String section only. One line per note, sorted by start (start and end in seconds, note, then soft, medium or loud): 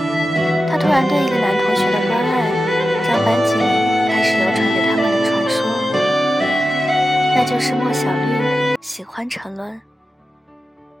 0.00 3.11 E3 medium
0.00 0.32 D4 medium
0.00 0.32 A4 medium
0.35 3.12 G3 medium
0.35 3.12 F#4 medium
3.14 5.91 C3 medium
3.14 5.91 A3 medium
3.14 5.90 A4 medium
5.93 8.76 D3 medium
5.93 8.76 C4 medium
5.93 8.76 F#4 medium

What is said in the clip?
他突然对一个男同学的关爱，让班级里开始流传着他们的传说。”那就是莫小绿喜欢沉沦。